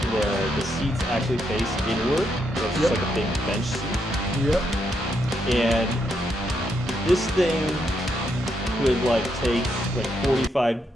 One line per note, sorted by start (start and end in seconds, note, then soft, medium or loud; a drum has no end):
0.00 0.21 C1 loud
0.00 0.19 C2 loud
0.00 kick loud
0.20 0.40 B0 medium
0.20 0.39 B1 loud
0.20 kick loud
0.20 crash medium
0.32 snare soft
0.40 0.60 D1 medium
0.40 0.58 D2 loud
0.59 0.80 E1 loud
0.59 0.79 E2 loud
0.59 snare loud
0.59 crash medium
0.79 0.99 B0 medium
0.79 0.96 B1 medium
0.99 1.19 B0 medium
0.99 1.19 B1 loud
0.99 kick loud
0.99 crash medium
1.19 1.38 B0 medium
1.19 1.35 B1 medium
1.19 snare soft
1.38 1.57 F#1 loud
1.38 1.57 F#2 loud
1.38 snare loud
1.38 crash medium
1.57 1.78 C1 medium
1.57 1.77 C2 loud
1.57 kick loud
1.77 1.97 B0 loud
1.77 1.96 B1 loud
1.77 kick loud
1.77 crash medium
1.89 snare soft
1.96 2.17 D1 loud
1.96 2.16 D2 loud
2.16 2.36 E1 loud
2.16 2.36 E2 loud
2.16 snare loud
2.16 crash medium
2.36 2.55 B0 medium
2.36 2.52 B1 medium
2.55 2.75 F1 loud
2.55 2.74 F2 loud
2.55 snare medium
2.75 2.94 F#1 loud
2.75 2.94 F#2 loud
2.75 high tom medium
2.94 3.32 B0 loud
2.94 3.34 B1 loud
2.94 mid tom loud
3.15 floor tom loud
3.35 3.53 B0 loud
3.35 3.53 B1 loud
3.35 kick loud
3.35 ride loud
3.54 3.73 B0 medium
3.54 3.70 B1 medium
3.54 ride medium
3.74 3.93 G1 loud
3.74 3.93 G2 loud
3.74 snare loud
3.74 ride loud
3.93 4.13 A1 loud
3.93 4.12 A2 loud
3.93 kick loud
3.93 ride medium
4.12 4.32 G1 loud
4.12 4.32 G2 loud
4.12 kick loud
4.12 ride loud
4.33 4.52 B0 medium
4.33 4.49 B1 medium
4.33 ride medium
4.51 4.71 F1 loud
4.51 4.70 F2 loud
4.51 snare loud
4.51 ride loud
4.71 4.91 G1 loud
4.71 4.91 G2 loud
4.71 kick loud
4.71 ride medium
4.91 5.11 B0 loud
4.91 5.10 B1 loud
4.91 kick loud
4.91 ride loud
5.11 5.31 B0 medium
5.11 5.27 B1 medium
5.11 ride medium
5.30 5.50 G1 medium
5.30 5.50 G2 loud
5.30 snare loud
5.30 ride medium
5.51 5.70 A1 loud
5.51 5.69 A2 loud
5.51 kick loud
5.51 ride medium
5.69 5.90 G1 loud
5.69 5.89 G2 loud
5.69 kick loud
5.69 ride loud
5.91 6.09 B0 medium
5.91 6.07 B1 medium
5.91 ride medium
6.09 6.29 F1 medium
6.09 6.29 F2 loud
6.09 snare loud
6.09 ride loud
6.30 6.49 G1 loud
6.30 6.47 G2 loud
6.30 kick loud
6.30 ride medium
6.48 6.68 B0 loud
6.48 6.68 B1 loud
6.48 kick loud
6.48 ride loud
6.70 6.88 B0 medium
6.70 6.85 B1 medium
6.70 ride medium
6.88 7.08 G1 loud
6.88 7.06 G2 loud
6.88 snare loud
6.88 ride loud
7.07 7.27 A1 loud
7.07 7.27 A2 loud
7.07 kick loud
7.07 ride medium
7.19 snare soft
7.28 7.66 F#1 loud
7.28 7.67 F#2 loud
7.28 kick loud
7.28 ride loud
7.50 ride medium
7.67 7.86 E1 loud
7.67 7.87 E2 loud
7.67 snare loud
7.67 ride loud
7.88 8.07 F#1 loud
7.88 8.07 F#2 loud
7.88 kick loud
7.88 ride medium
7.98 snare soft
8.08 8.26 B0 medium
8.08 8.26 B1 loud
8.08 kick loud
8.08 ride loud
8.27 8.46 B0 medium
8.27 8.43 B1 medium
8.27 ride medium
8.46 8.66 G1 loud
8.46 8.66 G2 loud
8.46 snare loud
8.46 ride medium
8.66 8.85 A1 medium
8.66 8.85 A2 medium
8.66 kick loud
8.66 ride medium
8.85 9.23 F#1 medium
8.85 9.23 F#2 loud
8.85 kick loud
8.85 ride loud
9.06 ride medium
9.24 9.44 E1 loud
9.24 9.43 E2 loud
9.24 snare loud
9.24 ride loud
9.44 9.64 F#1 loud
9.44 9.64 F#2 loud
9.44 kick loud
9.44 ride medium
9.55 snare soft
9.65 9.84 B0 loud
9.65 9.83 B1 loud
9.65 kick loud
9.65 crash loud
9.84 10.03 B0 medium
9.84 10.00 B1 medium
9.84 ride medium
10.03 10.23 G1 loud
10.03 10.23 G2 loud
10.03 snare loud
10.03 ride loud
10.23 10.43 A1 loud
10.23 10.43 A2 loud
10.23 kick loud
10.23 ride medium
10.35 snare soft
10.43 10.47 G2 loud